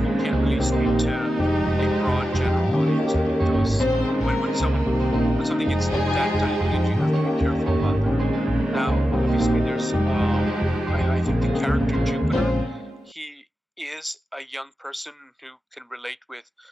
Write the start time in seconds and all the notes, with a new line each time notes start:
Already playing: C#3 D#3 G#3 A#3 C4 C#4 G#4
0.05 C5 F5, muted clean electric guitar stroke
0.19 C#4 D#4 G#4 C5
0.32 C#2 C#4 D#4 G4 G#4 C5
0.46 G#4 C#5, muted clean electric guitar stroke
0.58 C2 C3 D#3 A#3 C4 D#4 G4, muted clean electric guitar stroke
0.72 A#3 D#4 G4 C5
0.85 A#1 D#3 A#3 C4 D#4 G4 C5
1.00 muted clean electric guitar stroke
1.12 muted clean electric guitar stroke
1.26 muted clean electric guitar stroke
1.38 F1 F3 G3 G#3 D#4 G4
1.45 G#3
1.53 muted clean electric guitar stroke
1.65 F1, muted clean electric guitar stroke
1.79 G#3 D#4 G4 C5
1.91 G#3 D#4 G4 C5
2.06 F1, muted clean electric guitar stroke
2.18 muted clean electric guitar stroke
2.32 F1 G#3 D#4 G4 C5
2.45 F2 G#3 D#4 G4 C5 G5
2.59 F5, muted clean electric guitar stroke
2.72 D#3 A#3 C#4 G4 C#5, muted clean electric guitar stroke
2.86 A#3 D#4 G4 C#5
2.98 D#3 A#3 C#4 F#4 D#5, muted clean electric guitar stroke
3.06 G4
3.13 D#2, muted clean electric guitar stroke
3.26 C#5, muted clean electric guitar stroke
3.40 F2 A#3 D#4 G4 C#5
3.52 G1 A#3 D#4 G4 C#5
3.66 G#1, muted clean electric guitar stroke
3.78 A#1 C#3 D#3 G#3 A#3 C4 C#4 G4 C5, muted clean electric guitar stroke
3.86 G#4
3.93 C#4 D#4 G#4 C5
4.06 C#4 D#4 G#4 C5
4.20 A#1 A#3 A#4, muted clean electric guitar stroke
4.33 muted clean electric guitar stroke
4.46 C#4 D#4 G#4 C5
4.59 C#2 C#4 D#4 G#4 C5
4.74 muted clean electric guitar stroke
4.85 C2 C3 D#3 A#3 C4 D#4 G4, muted clean electric guitar stroke
5.00 A#3 D#4 G4 C5
5.12 A#1 D#3 A#3 C4 C#4 D#4 G4 C5
5.20 D#4
5.27 muted clean electric guitar stroke
5.39 muted clean electric guitar stroke
5.53 muted clean electric guitar stroke
5.65 F1 F3 G#3 D#4 G#4 G5
5.81 muted clean electric guitar stroke
5.92 F1 G#3 G#4, muted clean electric guitar stroke
6.07 G#3 D#4 G4 C5
6.20 G#3 D#4 G4 C5
6.34 F1, muted clean electric guitar stroke
6.47 muted clean electric guitar stroke
6.60 F1 G#3 D#4 G4 C5
6.73 F2 G#3 D#4 G4 C5
6.88 muted clean electric guitar stroke
6.98 D#3 A#3 C#4 G4, muted clean electric guitar stroke
7.13 A#3 D#4 G4 C#5
7.25 D#3 A#3 C#4 G4, muted clean electric guitar stroke
7.40 D#2, muted clean electric guitar stroke
7.53 muted clean electric guitar stroke
7.66 F2 A#3 D#4 G4 C#5
7.79 G1 A#3 D#4 G4 C#5
7.93 G#1, muted clean electric guitar stroke
8.05 A#1 C#3 D#3 G#3 A#3 C4 C#4 G4, muted clean electric guitar stroke
8.13 G#4
8.20 C#4 D#4 G#4 C5
8.33 C#4 D#4 G#4 C5
8.47 A#1 G#4 C#5, muted clean electric guitar stroke
8.59 A#4 D#5, muted clean electric guitar stroke
8.73 C#4 D#4 G#4 C5 F5
8.87 C#2 C#4 D#4 G#4 C5
9.00 G#4 C#5, muted clean electric guitar stroke
9.12 C2 C3 D#3 A#3 C4 D#4 G4, muted clean electric guitar stroke
9.27 A#3 D#4 G4 C5
9.39 A#1 D#3 A#3 C4 D#4 F#4 G4 C5
9.47 G4
9.54 muted clean electric guitar stroke
9.66 muted clean electric guitar stroke
9.81 muted clean electric guitar stroke
9.92 F1 F3 G3 G#3 D#4 G4
9.99 G#3
10.07 muted clean electric guitar stroke
10.20 F1, muted clean electric guitar stroke
10.34 G#3 D#4 G4 C5
10.46 G#3 D#4 G4 C5
10.60 F1, muted clean electric guitar stroke
10.73 muted clean electric guitar stroke
10.87 F1 G#3 D#4 G4 C5
10.99 F2 G#3 D#4 G4 C5
11.15 muted clean electric guitar stroke
11.26 A#1 C#3 G#3 A#3 C4 G#4, muted clean electric guitar stroke
11.41 G#3 C#4 F4 C5
11.53 C#3 A#3 C4 G#4, muted clean electric guitar stroke
11.67 C#2, muted clean electric guitar stroke
11.80 A#1, muted clean electric guitar stroke
11.93 A#1 G#3 C#4 F4 C5
12.06 G#3 C#4 F4 C5
12.21 D#2, muted clean electric guitar stroke
12.32 A#1 A#2 C#3 G#3 A#3 C4 C#4 F4 G#4 C5